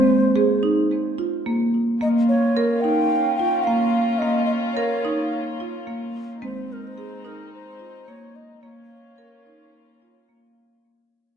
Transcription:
0.00 1.97 G#3 medium
0.00 0.36 C4 medium
0.00 0.62 C5 medium
0.36 0.63 G#4 medium
0.63 1.18 D#4 medium
1.18 1.46 F4 soft
1.46 2.00 A#3 medium
2.00 2.56 A#3 medium
2.00 6.39 A#3 medium
2.00 6.39 C#4 soft
2.00 6.38 F4 medium
2.00 2.08 D#5 medium
2.29 2.82 C#5 medium
2.57 2.84 A#4 medium
2.81 3.39 D#4 soft
2.81 3.35 G5 medium
3.36 3.67 F4 medium
3.36 3.65 G5 medium
3.64 4.21 A#3 medium
3.64 4.20 F5 medium
4.19 4.77 A#3 medium
4.19 4.45 D#5 medium
4.45 4.52 D#5 medium
4.73 5.04 A#4 medium
4.73 5.54 C#5 medium
5.05 5.60 D#4 medium
5.60 5.87 F4 medium
5.87 6.42 A#3 medium
6.42 8.59 G#3 medium
6.42 8.61 G#3 medium
6.42 6.97 C4 medium
6.42 8.61 C4 medium
6.42 8.61 D#4 medium
6.42 6.74 C5 medium
6.73 6.89 A#4 medium
6.87 7.28 C5 medium
6.98 7.25 G#4 medium
7.25 7.80 D#4 medium
7.25 7.53 A#4 medium
7.54 8.10 C5 medium
7.80 8.08 F4 medium
8.08 8.62 A#3 medium
8.08 8.37 C#5 medium
8.36 8.64 D#5 medium
8.63 9.18 A#3 medium
8.63 10.82 A#3 medium
8.63 10.82 C#4 soft
8.63 10.82 F4 medium
8.63 10.29 C#5 medium
9.18 9.46 A#4 medium
9.46 10.01 D#4 medium
10.02 10.29 F4 soft
10.29 10.84 A#3 medium

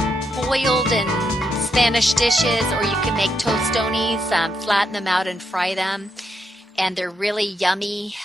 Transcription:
0.00 0.49 D2 medium
0.00 0.10 A3 medium
0.00 0.10 D4 medium
0.00 0.38 A4 medium
0.00 0.09 A4 medium
0.00 low agogo medium
0.10 0.24 A3 soft
0.10 0.23 D4 soft
0.10 0.22 A4 soft
0.21 closed hi-hat soft
0.21 maracas medium
0.31 0.45 A3 soft
0.31 0.44 D4 soft
0.31 0.43 A4 soft
0.31 closed hi-hat medium
0.42 kick medium
0.42 cross-stick medium
0.42 closed hi-hat soft
0.42 low agogo medium
0.42 maracas medium
0.63 0.81 D2 medium
0.63 0.77 E3 soft
0.63 0.77 A3 soft
0.63 0.78 D4 medium
0.63 0.78 A4 medium
0.63 1.04 C#5 medium
0.63 closed hi-hat soft
0.63 maracas medium
0.76 closed hi-hat soft
0.84 1.03 A1 medium
0.84 0.98 E3 medium
0.84 0.99 A3 medium
0.84 0.99 D4 medium
0.84 1.00 A4 medium
0.84 kick medium
0.84 cross-stick medium
0.84 closed hi-hat soft
0.84 low agogo medium
0.84 maracas loud
1.05 1.24 A1 medium
1.05 1.18 E3 medium
1.05 1.18 A3 medium
1.05 1.19 D4 medium
1.05 1.17 A4 medium
1.05 1.68 B4 medium
1.05 cross-stick medium
1.05 closed hi-hat soft
1.05 low agogo medium
1.05 maracas medium
1.18 1.32 A3 soft
1.18 1.31 D4 soft
1.18 1.30 A4 soft
1.18 closed hi-hat soft
1.29 1.63 C#2 medium
1.29 kick medium
1.29 closed hi-hat soft
1.29 maracas medium
1.41 cross-stick medium
1.41 low agogo medium
1.49 1.63 E3 medium
1.49 1.64 A3 medium
1.49 1.65 D4 medium
1.49 1.65 A4 medium
1.49 closed hi-hat soft
1.49 maracas medium
1.64 closed hi-hat soft
1.73 2.24 D2 medium
1.73 1.84 E3 medium
1.73 1.85 A3 medium
1.73 1.85 D4 medium
1.73 1.84 A4 medium
1.73 kick medium
1.73 cross-stick medium
1.73 closed hi-hat soft
1.73 low agogo medium
1.73 maracas medium
1.85 1.98 A3 soft
1.85 1.98 D4 soft
1.85 1.97 A4 medium
1.95 closed hi-hat soft
1.95 maracas medium
2.07 2.20 A3 soft
2.07 2.19 D4 soft
2.07 2.18 A4 soft
2.07 closed hi-hat soft
2.16 kick medium
2.16 cross-stick medium
2.16 closed hi-hat soft
2.16 low agogo medium
2.16 maracas medium
2.29 2.37 F#5 medium
2.38 2.55 A1 medium
2.38 2.52 E3 soft
2.38 2.52 A3 medium
2.38 2.53 D4 medium
2.38 2.44 E5 medium
2.38 closed hi-hat soft
2.38 maracas medium
2.42 2.53 A4 soft
2.42 2.52 D5 medium
2.50 closed hi-hat medium
2.60 2.77 G1 medium
2.60 2.74 B3 medium
2.60 2.74 D4 medium
2.60 2.75 G4 medium
2.60 2.71 B4 medium
2.60 kick medium
2.60 cross-stick medium
2.60 closed hi-hat medium
2.60 low agogo medium
2.60 maracas medium
2.72 2.81 A4 medium
2.81 2.99 G1 medium
2.81 2.93 B3 soft
2.81 2.94 D4 medium
2.81 2.93 G4 medium
2.81 2.91 G4 medium
2.81 cross-stick medium
2.81 closed hi-hat soft
2.81 low agogo soft
2.81 maracas medium
2.92 3.06 D4 soft
2.92 3.02 F#4 medium
2.92 3.04 G4 soft
2.92 closed hi-hat soft
3.04 3.38 A1 medium
3.04 3.16 D4 medium
3.04 kick medium
3.04 closed hi-hat soft
3.04 maracas medium
3.16 cross-stick medium
3.16 low agogo medium
3.24 3.38 B3 medium
3.24 3.39 D4 medium
3.24 3.39 G4 medium
3.24 closed hi-hat soft
3.24 maracas medium
3.38 closed hi-hat soft
3.44 7.13 D2 medium
3.44 7.19 A3 medium
3.44 7.14 D4 medium
3.44 muted clean electric guitar stroke medium
3.44 low agogo medium
3.44 maracas medium
3.48 7.22 D4 medium
3.48 7.18 F#4 medium
3.48 snare medium
3.48 floor tom medium
3.48 crash medium
3.53 7.24 F#4 medium
3.53 7.22 A4 medium
3.59 7.26 D5 medium

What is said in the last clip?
boiled in Spanish dishes, or you can make tostones, um, flatten them out and fry them, and they're really yummy.